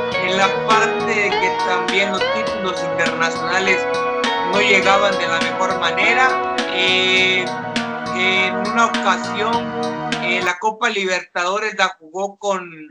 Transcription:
Already playing: picked electric bass A#1, clean electric guitar D#3 A#3 D#4 F#4 B4, string machine A#3 D#5 F#5
0.11 picked electric bass B1, clean electric guitar D#3 C#5, string machine A#5, kick, floor tom, tambourine
0.41 clean electric guitar D#4 B4, tambourine
0.56 picked electric bass D#2
0.70 clean electric guitar A#3 G#4, snare, tambourine
1.00 picked electric bass A#1, clean electric guitar F#4, kick, floor tom, tambourine
1.30 clean electric guitar D#4 A#4, floor tom
1.59 clean electric guitar F#4, tambourine
1.88 clean electric guitar D#4, snare, tambourine
2.03 floor tom
2.17 picked electric bass E1, clean electric guitar A#3 C#5, kick, tambourine
2.32 floor tom
2.47 picked electric bass F#1, clean electric guitar E3, string machine B4 E5 F#5 C#6, kick, floor tom, tambourine
2.76 clean electric guitar C#4, tambourine
2.92 picked electric bass E1
3.06 clean electric guitar B3, snare, tambourine
3.21 clean electric guitar B4
3.35 picked electric bass E1, clean electric guitar F#4, kick, floor tom, tambourine
3.65 clean electric guitar C#4 B4, floor tom
3.94 clean electric guitar F#4, kick, tambourine
4.24 clean electric guitar C#4 A#4, snare, tambourine
4.38 floor tom
4.53 picked electric bass E1, clean electric guitar B3 B4, tambourine
4.68 floor tom
4.82 picked electric bass F#1, clean electric guitar E3 C#5, kick, floor tom, tambourine
5.12 clean electric guitar C#4, tambourine
5.27 picked electric bass B1
5.41 clean electric guitar B3, snare, tambourine
5.70 picked electric bass F#1, clean electric guitar F#4, kick, floor tom, tambourine
6.00 clean electric guitar C#4 F#4, floor tom
6.29 clean electric guitar F#4, tambourine
6.44 floor tom
6.58 clean electric guitar C#4 E4, snare, tambourine
6.73 floor tom
6.88 picked electric bass A#1, clean electric guitar B3, kick, tambourine
7.02 floor tom
7.17 picked electric bass B1, clean electric guitar D#3, string machine A#3 D#5 B5, kick, floor tom, tambourine
7.47 clean electric guitar D#4, tambourine
7.62 picked electric bass A#1
7.76 clean electric guitar A#3, snare, tambourine
8.06 picked electric bass A#1, clean electric guitar F#4, kick, floor tom, tambourine
8.35 clean electric guitar D#4, floor tom
8.65 clean electric guitar F#4, kick, tambourine
8.94 clean electric guitar D#4, snare, tambourine
9.09 floor tom
9.24 picked electric bass A#1, clean electric guitar A#3, tambourine
9.38 floor tom
9.53 picked electric bass B1, clean electric guitar D#3, kick, floor tom, tambourine
9.83 clean electric guitar D#4, tambourine
9.98 picked electric bass D#2
10.12 clean electric guitar A#3, snare, tambourine
10.41 picked electric bass A#1, clean electric guitar F#4, kick, floor tom, tambourine

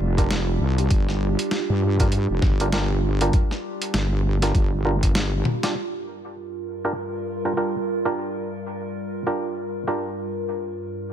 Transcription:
Already playing: ambient pad G3 D4 F4 G4, clav D4 F4 G4 A#4
0.00 wobble bass F1
0.18 clav D4 F4 G4 A#4, kick, closed hi-hat
0.31 snare, closed hi-hat
0.61 wobble bass C2
0.78 closed hi-hat
0.90 wobble bass G1, kick, closed hi-hat
1.09 snare
1.39 closed hi-hat
1.51 snare, closed hi-hat
1.70 wobble bass G2
2.00 clav D4 F4 G4 A#4, kick, closed hi-hat
2.12 closed hi-hat
2.30 wobble bass F1
2.42 wobble bass G1, kick, snare
2.60 clav D4 F4 G4 A#4, closed hi-hat
2.72 clav D4 F4 G4 A#4, snare, closed hi-hat
3.21 clav D4 F4 G4 A#4, closed hi-hat
3.33 kick, closed hi-hat
3.51 snare
3.82 closed hi-hat
3.94 wobble bass G1, snare, closed hi-hat
4.42 clav D4 F4 G4 A#4, snare, closed hi-hat
4.55 wobble bass G1, kick, closed hi-hat
4.85 clav D4 F4 G4 A#4
5.03 kick, closed hi-hat
5.15 snare, closed hi-hat
5.45 mid tom, high tom
5.63 clav D4 F4 G4 D5, snare, closed hi-hat
5.76 ambient pad G2 G3 F4 A#4
6.85 clav D4 F4 G4 A#4
7.45 clav D4 F4 G4 A#4
7.57 clav D4 F4 G4 A#4
8.05 clav D4 F4 G4 A#4
9.27 clav D4 F4 G4 A#4
9.87 clav D4 F4 G4 A#4

